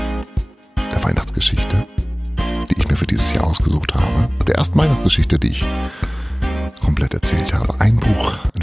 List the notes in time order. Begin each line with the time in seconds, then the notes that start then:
Already playing: A#1 G#3 C4 D#4 G#4
0.23 muted clean electric guitar stroke, closed hi-hat
0.37 kick, closed hi-hat
0.63 closed hi-hat
0.77 G#3 C4 D#4 G#4, kick, open hi-hat
1.03 closed hi-hat
1.17 G#1, kick, cross-stick, closed hi-hat
1.44 closed hi-hat
1.57 G#3 C4 D#4 G#4, kick, closed hi-hat
1.83 closed hi-hat
1.98 A#1, kick, closed hi-hat
2.25 closed hi-hat
2.38 A#1 F3 A#3 D4 F4, kick, cross-stick, closed hi-hat
2.65 closed hi-hat
2.79 D2, kick, cross-stick, closed hi-hat
3.05 C2, closed hi-hat
3.18 D2 F3 A#3 D4 F4, kick, open hi-hat
3.45 muted clean electric guitar stroke, closed hi-hat
3.60 D2, kick, closed hi-hat
3.85 closed hi-hat
3.99 A#1 F3 A#3 D4 F4, kick, closed hi-hat
4.25 C2, closed hi-hat
4.40 F2, kick, cross-stick, closed hi-hat
4.67 closed hi-hat
4.80 G1 F3 A#3 D4 F4, kick, open hi-hat
5.06 closed hi-hat
5.21 C2, kick, closed hi-hat
5.47 closed hi-hat
5.61 C2 G3 C4 D#4 G4, kick, closed hi-hat
5.88 closed hi-hat
6.02 A#1, kick, cross-stick, closed hi-hat
6.27 C2, closed hi-hat
6.42 D2 G3 C4 D#4 G4, kick, open hi-hat
6.68 closed hi-hat
6.83 kick, closed hi-hat
7.09 closed hi-hat
7.23 G3 C4 D#4 G4, kick, closed hi-hat
7.49 muted clean electric guitar stroke, closed hi-hat
7.64 C2, kick, cross-stick, closed hi-hat
7.91 closed hi-hat
8.03 G3 C4 D#4 G4, kick, closed hi-hat
8.29 closed hi-hat
8.45 F1, kick, closed hi-hat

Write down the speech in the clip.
der Weihnachtsgeschichte, die ich mir für dieses Jahr ausgesucht habe. Der ersten Weihnachtsgeschichte, die ich komplett erzählt habe. Ein Buch an